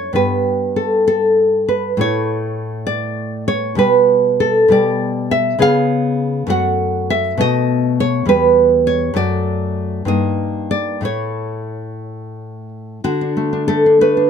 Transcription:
Already playing: F#2 A#3 E4 C#5
0.13 G2 B3 G4 B4
0.76 A4
1.07 A4
1.68 B4
1.97 A2 A3 E4 C#5
2.87 D5
3.48 C#5
3.75 B2 G3 G4 B4
4.40 A4
4.68 B2 G3 G4 D5
5.31 E5
5.59 C#3 B3 G#4 F5
6.47 F#2 A3 F#4 F#5
7.10 E5
7.37 B2 A3 F#4 D#5
8.00 C#5
8.26 E2 G3 G4 B4
8.87 C#5
9.14 F#2 A3 F#4 D5
10.05 G2 A#3 D#4 D#5
10.71 D5
11.01 A2 A3 E4
11.05 C#5
13.04 D3 F#4
13.21 D4
13.37 A3
13.53 D4
13.68 A3 A4
13.86 D4
14.01 A3 B4
14.17 D4

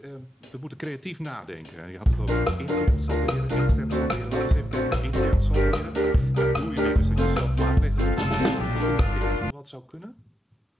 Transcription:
0.43 closed hi-hat
0.84 closed hi-hat
1.24 closed hi-hat
1.65 closed hi-hat
2.06 A#1, kick
2.27 D4 F4 A#4, closed hi-hat, tambourine
2.47 F2, cross-stick
2.68 D4 F4 A#4, closed hi-hat, tambourine
2.88 D2, kick
3.09 D4 F4 A#4, closed hi-hat, tambourine
3.28 C2, cross-stick
3.49 C2 D4 F4 A#4, closed hi-hat, tambourine
3.69 D2, kick
3.90 C4 D4 F#4 A4 C5, closed hi-hat, tambourine
4.10 A1, cross-stick
4.31 C4 D4 F#4 A4 C5, closed hi-hat, tambourine
4.51 A1, kick
4.73 C4 D4 F#4 A4 C5, closed hi-hat, tambourine
4.92 A#1 F#4 C5, cross-stick
5.13 F#1 C4 D4 F#4 A4 C5, closed hi-hat, tambourine
5.33 G1, kick
5.54 D4 G4 A#4, closed hi-hat, tambourine
5.73 D2, cross-stick
5.95 D4 G4 A#4, closed hi-hat, tambourine
6.14 C2, kick
6.36 D4 G4 A#4, closed hi-hat, tambourine
6.55 D2, cross-stick
6.76 D4 G4 A#4, closed hi-hat, tambourine
6.96 F1, kick
7.17 C4 F4 A4, closed hi-hat, tambourine
7.36 C2, cross-stick
7.57 C4 F4 A4, closed hi-hat, tambourine
7.77 G1, kick
7.98 C4 F4 A4, closed hi-hat, tambourine
8.17 F1 F4 A4, snare
8.31 snare
8.39 A1 C4 F4 A4, tambourine
8.45 snare
8.58 A#1 D4 G4
8.80 D4 F4 A#4, closed hi-hat
8.99 G1 D4 F4, kick, cross-stick
9.20 D4 F4 A#4, closed hi-hat
9.41 F1 D4 F4

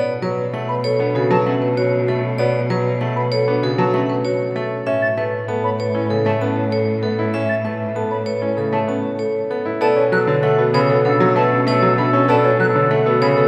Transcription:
Already playing: B2 B3 C#5 D5
0.22 F#3 B4 C#5
0.54 A3 F#5
0.69 B4 B5
0.84 A4 C#5
1.00 B3 D4
1.15 C#3 F#4 A4
1.31 F#3 B4 A5
1.46 A3 C#4 F#5
1.62 B4
1.77 F#4 C#5
2.08 A3 A4
2.38 B3 C#5 D5
2.70 F#3 B4 C#5
3.01 A3 F#5
3.16 B4 B5
3.32 A4 C#5
3.48 B3 D4
3.63 C#3 F#4 A4
3.78 F#3 B4 A5
3.94 A3 C#4 F#5
4.09 B4
4.25 F#4 C#5
4.56 A3 A4
4.86 A2 C#4 E5
5.02 A6
5.17 A3 B4 E5
5.48 B3 A4 A5
5.63 C#5 B5
5.79 B4 C#5
5.95 C#4 E4
6.10 C#3 A4
6.25 A3 C#5 A5
6.41 B3 C#4 A5
6.56 C#5
6.72 A4 C#5
7.03 B3 A4
7.19 E4
7.33 C#4 E5
7.49 A6
7.65 A3 B4 E5
7.96 B3 A4 A5
8.11 C#5 B5
8.26 B4 C#5
8.41 C#4 E4
8.57 C#3 A4
8.72 A3 C#5 A5
8.88 B3 C#4 A5
9.03 C#5
9.19 A4 C#5
9.51 B3 A4
9.66 E4
9.81 B2 B3 A4 D5 A5
9.96 C#4 C#5
10.12 F#3 A4 B4 F#6
10.27 D3 C#5
10.43 A3 A4 F#5
10.58 B3 F#4
10.74 C#3 A4 B4 C#5 B5
10.89 B3 A4
11.05 C#3 D4 A4 F#5
11.20 F#3 F#4
11.36 A3 B4 F#5 A5
11.42 A4
11.52 C#4
11.67 A3 B4 C#5
11.73 A4
11.82 F#3 F#4
11.98 A3 D4 A4 B5
12.05 A4
12.13 C#4
12.28 B3 A4 D5 A5
12.37 A4
12.44 C#4 C#5
12.60 F#3 A4 B4 F#6
12.69 A4
12.75 D3 C#5
12.91 A3 A4 F#5
13.01 A4
13.06 B3 F#4
13.21 C#3 B4 C#5 B5
13.32 A4
13.37 B3 A4

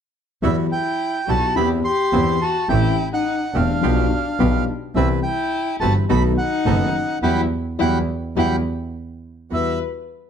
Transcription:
0.42 E2 E3 F#3 G3 B3 E4 F#4 G4 E5
0.71 E4 G5
1.27 B1 B2 F#3 G3 B3 E4 F#4 G4 A5
1.55 E2 E3 B3 C4 E4 G4 B5
1.84 G4 C6
2.12 E2 E3 B3 C4 E4 G4
2.42 F#4 A5
2.69 A1 A2 E3 A3 C4 E4 G4 G5
3.13 D#4 F#5
3.54 E1 E2 E3 A3 C4 D4 G4 F5
3.81 B1 B2 F3 B3 D4 F4 G4
4.39 B1 B2 F3 B3 D4 F4 G4
4.95 C2 C3 E3 B3 C4 E4 G4 B4 E5
5.23 E4 G5
5.80 G1 G2 E3 B3 C4 E4 F#4 G4 B4 A5
6.09 B1 B2 D#3 A3 B3 D#4 F#4 A4 B5
6.38 D#4 F#5
6.65 F#1 F#2 D#3 A3 B3 D#4 F#4 A4
7.22 E2 E3 F#3 G3 E4 F#4 G4 F#5 G5 B5
7.78 E2 E3 F#3 G3 E4 F#4 G4 F#5 G5 B5
8.36 E2 E3 F#3 G3 E4 F#4 G4 F#5 G5 B5
9.50 E2 G3 E4 F#4 B4 E5

